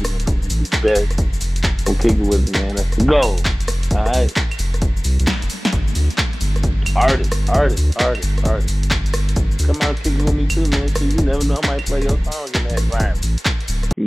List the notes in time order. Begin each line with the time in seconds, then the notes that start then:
Already playing: D1
0.05 cross-stick, open hi-hat, cabasa
0.20 closed hi-hat, cabasa
0.27 D1, kick, closed hi-hat, cabasa
0.42 cabasa
0.50 A1, open hi-hat, cabasa
0.65 closed hi-hat, cabasa
0.73 kick, clap, cabasa
0.88 closed hi-hat, claves
0.95 F1, open hi-hat, cabasa
1.11 cross-stick, closed hi-hat, cabasa
1.18 kick, closed hi-hat, cabasa
1.33 cabasa
1.41 F1, open hi-hat, cabasa
1.56 closed hi-hat, cabasa
1.64 kick, clap, cabasa
1.79 closed hi-hat, cabasa
1.86 cross-stick, open hi-hat, cabasa
2.01 closed hi-hat, cabasa
2.09 F1, kick, closed hi-hat, cabasa
2.24 cabasa
2.32 C2, open hi-hat, cabasa
2.47 closed hi-hat, cabasa
2.54 kick, clap, cabasa
2.70 closed hi-hat
2.77 F1, open hi-hat, cabasa
2.92 cross-stick, closed hi-hat, cabasa
3.00 kick, closed hi-hat, cabasa
3.23 F1, open hi-hat, cabasa, claves
3.38 closed hi-hat, cabasa
3.45 kick, clap, cabasa
3.60 closed hi-hat, cabasa
3.68 cross-stick, open hi-hat, cabasa
3.83 closed hi-hat, cabasa
3.91 F1, kick, closed hi-hat, cabasa
4.06 cross-stick, cabasa
4.13 C2, open hi-hat, cabasa
4.29 closed hi-hat, cabasa
4.36 kick, clap, cabasa
4.51 closed hi-hat, cabasa, claves
4.59 F1, open hi-hat, cabasa
4.74 cross-stick, closed hi-hat, cabasa
4.82 kick, closed hi-hat, cabasa
4.97 cabasa
5.04 C2, open hi-hat, cabasa
5.20 C2, closed hi-hat, cabasa
5.27 kick, snare, clap, cabasa
5.42 F1, closed hi-hat, cabasa
5.50 open hi-hat, cabasa
5.65 snare, closed hi-hat, cabasa
5.73 G1, kick, closed hi-hat, cabasa
5.88 cabasa
5.95 D2, open hi-hat, cabasa
6.10 closed hi-hat, cabasa
6.18 kick, clap, cabasa
6.33 closed hi-hat
6.41 G1, open hi-hat, cabasa
6.56 cross-stick, closed hi-hat, cabasa
6.63 kick, closed hi-hat, cabasa
6.86 G1, open hi-hat, cabasa, claves
7.01 closed hi-hat, cabasa
7.09 kick, clap, cabasa
7.24 closed hi-hat, cabasa
7.32 cross-stick, open hi-hat, cabasa
7.47 closed hi-hat, cabasa
7.54 G1, kick, closed hi-hat, cabasa
7.70 cabasa
7.77 D2, open hi-hat, cabasa
7.92 closed hi-hat, cabasa
8.00 kick, clap, cabasa
8.15 closed hi-hat, claves
8.23 G1, open hi-hat, cabasa
8.38 cross-stick, closed hi-hat, cabasa
8.45 kick, closed hi-hat, cabasa
8.60 cabasa
8.68 G1, open hi-hat, cabasa
8.83 closed hi-hat, cabasa
8.91 kick, clap, cabasa
9.06 closed hi-hat, cabasa
9.14 cross-stick, open hi-hat, cabasa
9.29 closed hi-hat, cabasa
9.36 G1, kick, closed hi-hat, cabasa
9.51 cabasa
9.59 D2, open hi-hat, cabasa
9.74 closed hi-hat, cabasa
9.82 kick, clap, cabasa
9.97 closed hi-hat
10.04 G1, open hi-hat, cabasa
10.20 cross-stick, closed hi-hat, cabasa
10.27 kick, closed hi-hat, cabasa
10.50 G1, open hi-hat, cabasa, claves
10.65 closed hi-hat, cabasa
10.73 kick, clap, cabasa
10.88 closed hi-hat, cabasa
10.95 cross-stick, open hi-hat, cabasa
11.11 closed hi-hat, cabasa
11.18 D1, kick, closed hi-hat, cabasa
11.33 cabasa
11.41 A1, open hi-hat, cabasa
11.56 closed hi-hat, cabasa
11.64 kick, clap, cabasa
11.79 closed hi-hat, claves
11.86 D1, open hi-hat, cabasa
12.02 cross-stick, closed hi-hat, cabasa
12.09 kick, closed hi-hat, cabasa
12.24 cabasa
12.32 open hi-hat, cabasa
12.47 closed hi-hat, cabasa
12.55 kick, clap, cabasa
12.70 A1, closed hi-hat, cabasa
12.77 cross-stick, open hi-hat, cabasa
12.92 F#1, closed hi-hat, cabasa
13.00 D1, kick, closed hi-hat, cabasa
13.15 cabasa
13.23 A1, open hi-hat, cabasa
13.38 closed hi-hat, cabasa
13.45 kick, clap, cabasa
13.61 closed hi-hat
13.68 D1, open hi-hat, cabasa
13.83 cross-stick, closed hi-hat, cabasa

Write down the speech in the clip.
We're gonna do what we do the best. Come kick it with us, man. That's the goal. All right. Artists, artists, artists, artists. Come out and kick it with me too, man. So you never know, I might play your song in that environment. You